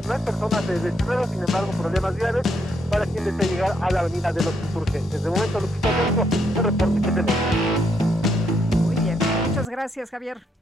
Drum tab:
HH |oooooooo|oooooooo|oooooooo|oooooooo|
SD |--o---o-|--o---o-|--o---o-|--o---o-|
BD |----o---|o---o---|o---o---|o---o--o|

HH |oooooooo|
SD |--o---o-|
BD |----o---|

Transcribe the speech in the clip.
No hay personas lesionadas, sin embargo, problemas viales para quien desea llegar a la avenida de los insurgentes. De momento, Lupita Sergio, el reporte que tenemos. Muy bien. Muchas gracias, Javier.